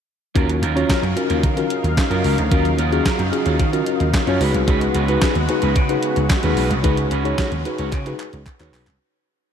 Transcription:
0.35 D#2 C#3 F#3 C#4 D#4 F4 F#4 A#4 F5, kick, closed hi-hat
0.49 muted clean electric guitar stroke, closed hi-hat
0.62 D#2 F#3 C#4 F4 A#4, closed hi-hat
0.76 F#3 C#4 F4 F#4 A#4 C#5, closed hi-hat
0.89 F#3 C#4 F4 A#4, kick, snare, clap, closed hi-hat
1.03 F#2, muted clean electric guitar stroke, closed hi-hat
1.16 C#4 F4 F#4 A#4, muted clean electric guitar stroke, closed hi-hat
1.29 D#2 F#3 C#4 F4 A#4, closed hi-hat
1.43 D#3, muted clean electric guitar stroke, kick, closed hi-hat
1.57 C#4 F4 F#4 A#4, muted clean electric guitar stroke, closed hi-hat
1.70 closed hi-hat
1.84 D#2, muted clean electric guitar stroke, closed hi-hat
1.97 muted clean electric guitar stroke, kick, snare, clap, closed hi-hat
2.10 F#2 F#3 C#4 F4 F#4 A#4, closed hi-hat
2.24 C#2 F#3 C#4 F4 A#4, open hi-hat
2.37 D2, muted clean electric guitar stroke, closed hi-hat
2.51 D#2 F#3 C#4 F4 F#4 A#4, kick, closed hi-hat
2.65 muted clean electric guitar stroke, closed hi-hat
2.78 D#2 F#3 C#4 F4 A#4, closed hi-hat
2.91 F#3 C#4 F4 F#4 G#4 A#4, closed hi-hat
3.05 F#3 C#4 F4 A#4, kick, snare, clap, closed hi-hat
3.19 F#2, muted clean electric guitar stroke, closed hi-hat
3.32 C#4 F4 F#4 G#4, muted clean electric guitar stroke, closed hi-hat
3.46 D#2 F#3 C#4 F4 C#5, closed hi-hat
3.59 D#3, muted clean electric guitar stroke, kick, closed hi-hat
3.73 C#4 F4 F#4 A#4, muted clean electric guitar stroke, closed hi-hat
3.86 closed hi-hat
4.00 D#2, muted clean electric guitar stroke, closed hi-hat
4.13 muted clean electric guitar stroke, kick, snare, clap, closed hi-hat
4.26 F#2 F#3 C#4 F4 F#4 C#5, closed hi-hat
4.40 C#2 C#3 G#3 B3 C#4 D#4 F#4 G#4 B4, open hi-hat
4.54 C2, muted clean electric guitar stroke, closed hi-hat
4.67 C#2 G#3 C#4 F#4 B4, kick, closed hi-hat
4.81 muted clean electric guitar stroke, closed hi-hat
4.94 C#2 G#3 C#4 F#4 B4, closed hi-hat
5.08 G#3 C#4 D#4 F#4 G#4 B4, closed hi-hat
5.21 G#3 C#4 F#4 B4, kick, snare, clap, closed hi-hat
5.35 D#2, muted clean electric guitar stroke, closed hi-hat
5.49 D#4 F#4 G#4 B4, muted clean electric guitar stroke, closed hi-hat
5.62 C#2 G#3 C#4 F#4 B4, closed hi-hat
5.75 C#3, muted clean electric guitar stroke, kick, closed hi-hat
5.89 D#4 F#4 G#4 B4, muted clean electric guitar stroke, closed hi-hat
6.03 closed hi-hat
6.16 C#2, muted clean electric guitar stroke, closed hi-hat
6.29 muted clean electric guitar stroke, kick, snare, clap, closed hi-hat
6.43 D#2 G#3 C#4 D#4 F#4 G#4 B4, closed hi-hat
6.57 B1 G#3 C#4 F#4 B4, open hi-hat
6.70 C2, muted clean electric guitar stroke, closed hi-hat
6.83 C#2 G#3 C#4 D#4 F#4 G#4 B4, kick, closed hi-hat
6.97 muted clean electric guitar stroke, closed hi-hat
7.11 C#2 G#3 C#4 F#4 B4, closed hi-hat
7.24 G#3 C#4 D#4 F#4 G#4 B4 C#5, closed hi-hat
7.38 G#3 C#4 F#4 B4, kick, snare, clap, closed hi-hat
7.52 D#2, muted clean electric guitar stroke, closed hi-hat
7.65 D#4 F#4 G#4 B4, muted clean electric guitar stroke, closed hi-hat
7.78 C#2 G#3 C#4 F#4 C#5, closed hi-hat
7.92 C#3, muted clean electric guitar stroke, kick, clap, closed hi-hat
8.06 D#4 F#4 G#4 B4, muted clean electric guitar stroke, closed hi-hat
8.19 clap, closed hi-hat
8.33 C#2, muted clean electric guitar stroke, closed hi-hat
8.46 muted clean electric guitar stroke, kick, clap, closed hi-hat
8.60 D#2 G#3 C#4 D#4 F#4 G#4 B4 C#5, clap, closed hi-hat
8.73 B1 G#3 C#4 F#4 B4, clap, open hi-hat
8.87 C2, muted clean electric guitar stroke, clap, closed hi-hat

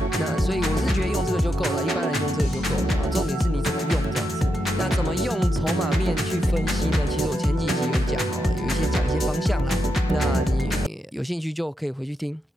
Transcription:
Already playing: A4 F#5 C#6
0.01 F#1 C#4 E4 F#4 A4
0.13 clap, mid tom, open hi-hat, shaker
0.26 E3, closed hi-hat, shaker
0.38 F#1 F#3 C#4 E4 F#4 A4, kick, closed hi-hat, shaker
0.52 A3, closed hi-hat
0.63 A3, clap, open hi-hat, shaker
0.76 C#2 C#4 E4 F#4 A4, clap, open hi-hat, shaker
0.89 kick, clap, closed hi-hat, shaker
1.02 F#4, closed hi-hat
1.14 F#1 C#4 E4 F#4 A4, open hi-hat, shaker
1.27 E3, closed hi-hat, mid tom, shaker
1.39 C#4, kick, closed hi-hat, shaker
1.52 F#1, closed hi-hat
1.64 C#4 E4 F#4 A4, clap, mid tom, open hi-hat, shaker
1.78 closed hi-hat, shaker
1.89 B3, clap, closed hi-hat, shaker
2.03 C#4 E4 F#4 A4, closed hi-hat
2.15 A3, clap, mid tom, open hi-hat, shaker
2.28 F#3, closed hi-hat, shaker
2.39 F#1 F#3 C#4 E4 F#4 A4 E6, kick, closed hi-hat, crash, shaker
2.53 A3, closed hi-hat, muted conga
2.65 A3, clap, open hi-hat, shaker
2.78 C#2 C#4 E4 F#4 A4, closed hi-hat, high conga, shaker
2.90 kick, clap, closed hi-hat, muted conga, shaker
3.03 F#4, closed hi-hat
3.15 F#1 C#4 E4 F#4 A4, open hi-hat, muted conga, high conga, shaker
3.29 E3, closed hi-hat, high conga, shaker
3.40 E4, kick, closed hi-hat, muted conga, shaker
3.54 F#1
3.65 E3 C#4 E4 F#4 A4, clap, open hi-hat, high conga, low conga, shaker
3.79 clap, closed hi-hat, muted conga, shaker
3.91 A3, kick, clap, open hi-hat, shaker
4.04 F#1 C#4 E4 F#4 A4, muted conga
4.16 clap, mid tom, open hi-hat, shaker
4.29 E3, closed hi-hat, muted conga, shaker
4.41 F#1 F#3 C#4 E4 F#4 A4, kick, closed hi-hat, low conga, shaker
4.54 A3, closed hi-hat, muted conga
4.66 A3, clap, open hi-hat, shaker
4.79 C#2 C#4 E4 F#4 A4, clap, closed hi-hat, high conga, shaker
4.92 kick, clap, closed hi-hat, muted conga, shaker
5.05 F#4, closed hi-hat
5.17 F#1 C#4 E4 F#4 A4, open hi-hat, muted conga, shaker
5.30 E3, closed hi-hat, high conga, shaker
5.42 E4, kick, closed hi-hat, muted conga, shaker
5.55 F#1, low conga
5.67 E3 C#4 E4 F#4 A4, clap, mid tom, open hi-hat, high conga, shaker
5.81 closed hi-hat, muted conga, shaker
5.92 A3, kick, clap, closed hi-hat, shaker
6.05 F#1 C#4 E4 F#4 A4, muted conga, high conga
6.18 clap, mid tom, open hi-hat, shaker
6.30 E3, closed hi-hat, muted conga, high conga, shaker
6.43 F#1 F#3 B3 D4 F#4 A4 B4 A5, kick, closed hi-hat, shaker
6.56 A3, closed hi-hat, muted conga
6.68 A3, clap, open hi-hat, shaker
6.81 C#2 B3 D4 F#4 A4, closed hi-hat, high conga, shaker
6.93 kick, clap, closed hi-hat, muted conga, shaker
7.07 F#4, closed hi-hat
7.18 F#1 B3 D4 F#4 A4, open hi-hat, muted conga, high conga, shaker
7.32 E3, closed hi-hat, high conga, shaker
7.43 E4, kick, closed hi-hat, muted conga, shaker
7.57 F#1
7.69 E3 B3 D4 F#4 A4, clap, open hi-hat, high conga, low conga, shaker
7.82 clap, closed hi-hat, muted conga, shaker
7.94 A3, kick, clap, open hi-hat, shaker
8.07 F#1 B3 D4 F#4 A4, muted conga
8.19 clap, mid tom, open hi-hat, shaker
8.33 E3, closed hi-hat, muted conga, shaker
8.44 F#1 F#3 B3 D4 F#4 A4, kick, closed hi-hat, low conga, shaker
8.57 A3, closed hi-hat, muted conga
8.70 A3, clap, open hi-hat, shaker
8.83 C#2 B3 D4 F#4 A4, clap, open hi-hat, high conga, shaker
8.95 kick, clap, closed hi-hat, muted conga, shaker
9.08 F#4, closed hi-hat
9.20 F#1 B3 D4 F#4 A4, open hi-hat, muted conga, shaker
9.34 E3, closed hi-hat, high conga, shaker
9.45 E4, kick, closed hi-hat, muted conga, shaker
9.59 F#1, low conga
9.71 A3, clap, mid tom, open hi-hat, high conga, shaker
9.84 B3 D4 F#4 A4, closed hi-hat, muted conga, shaker
9.96 F#3, kick, clap, closed hi-hat, shaker
10.09 C#2 F#3 B3 D4 F#4 A4, muted conga, high conga
10.21 A3, clap, mid tom, open hi-hat, shaker
10.34 E3, closed hi-hat, muted conga, high conga, shaker
10.46 F#1 F#3 C#4 D4 F#4 A4 C#5 F#5, kick, closed hi-hat, shaker
10.60 A3, closed hi-hat, muted conga
10.72 A3, clap, open hi-hat, shaker

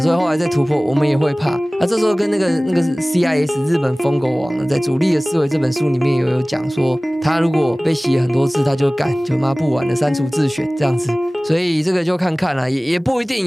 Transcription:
Already playing: C4
0.20 D#4
0.46 F4
0.71 D#4
0.97 D#4
1.21 G#4
1.47 F4
1.73 G4
1.98 F4
2.23 D#4
2.48 C4
2.73 C4
2.98 D#4
3.24 C4
3.49 G#4
3.74 G#4
4.00 F4
4.25 D#4
4.50 D#4
4.76 F4
5.01 D#4
5.26 G#4
5.51 D#4
5.76 F4
6.02 F4
6.27 G#4
6.53 D#4
6.78 F4
7.03 D#4
7.29 D#4
7.54 F4
7.79 G#4
8.04 F4
8.30 F4
8.55 G#4
8.80 G#4
9.05 F4
9.31 D#4
9.57 D#4
9.82 F4
10.07 C#4
10.33 G#4
10.58 D#4
10.84 F4
11.09 F4
11.35 G#4

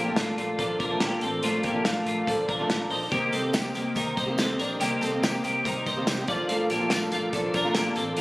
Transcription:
Already playing: A#1 A#3 F4 G4 A4 A#4 D5
0.07 A3 D4 F4
0.16 A#1 A3 F4, snare, closed hi-hat
0.26 D4 F4
0.37 A#1 A3 F4, closed hi-hat
0.58 A#1 F3 D4 F4 A4, kick, closed hi-hat
0.80 A#1 D4 A#4, kick, closed hi-hat
0.89 A#2 F3 A3 D4 F4
1.00 A#1 A#3 G4, snare, closed hi-hat
1.10 D4 F4
1.21 A1 C4 A4, closed hi-hat
1.42 F3 A3 D4 F4, closed hi-hat
1.63 A#1 A#3 G4, kick, closed hi-hat
1.73 A3 D4 F4
1.85 A#1 A3 F4, snare, closed hi-hat
1.93 D4 F4
2.06 A#1 A3 F4, closed hi-hat
2.27 A#1 F3 D4 F4 A4, kick, closed hi-hat
2.48 A#1 D4 A#4, kick, closed hi-hat
2.59 A#2 F3 A3 D4 F4
2.70 A#1, snare, closed hi-hat
2.79 D4 F4
2.90 A#1 D#4 C5, open hi-hat
3.10 C2 D#3 A#3 C4 G4 A#4 C5, kick, closed hi-hat, tambourine
3.14 D#5
3.32 C2 C4 A4, closed hi-hat, tambourine
3.42 A#3 C4 G4
3.53 C2 A#3 G4, snare, closed hi-hat, tambourine
3.63 A#3 C4 G4
3.74 C2 A#3 G4, closed hi-hat, tambourine
3.94 C2 D#3 A#3 C4 D#4 G4 A#4, kick, closed hi-hat, tambourine
4.17 C2 D#4 C5, kick, closed hi-hat, tambourine
4.27 C3 D#3 A#3 C4 G4
4.38 C2 C4 A4, snare, closed hi-hat, tambourine
4.47 A#3 C4 G4
4.59 A#1 D4 A#4, closed hi-hat, tambourine
4.78 C2 D#3 A#3 C4 G4, closed hi-hat, tambourine
5.01 C2 C4 A4, closed hi-hat, tambourine
5.11 A#3 C4 G4
5.22 C2 A#3 G4, snare, closed hi-hat, tambourine
5.32 A#3 C4 G4
5.44 C2 A#3 G4, closed hi-hat, tambourine
5.64 C2 D#3 A#3 C4 D#4 G4 A#4, kick, closed hi-hat, tambourine
5.86 C2 D#4 C5 A#5, kick, closed hi-hat, tambourine
5.96 C3 D#3 A#3 C4 G4
6.07 C2 G5, snare, closed hi-hat, tambourine
6.18 A#3 C4 G4
6.27 A#1 A#2 F3 D4 F4 A4 A#4 D5 F5, kick, closed hi-hat, tambourine
6.49 A3 F4, closed hi-hat, tambourine
6.70 A#1 A#3 G4, closed hi-hat, tambourine
6.80 A3 D4 F4
6.90 A#1 A3 F4, snare, closed hi-hat, tambourine
7.01 D4 F4
7.12 A#1 A3 F4, closed hi-hat, tambourine
7.33 A#1 F3 D4 F4 A4, kick, closed hi-hat, tambourine
7.54 A#1 D4 A#4, kick, closed hi-hat, tambourine
7.65 A#2 F3 A3 D4 F4
7.75 A#1 A#3 G4, snare, closed hi-hat, tambourine
7.86 D4 F4
7.96 A1 C4 A4, closed hi-hat, tambourine
8.17 A#1, closed hi-hat

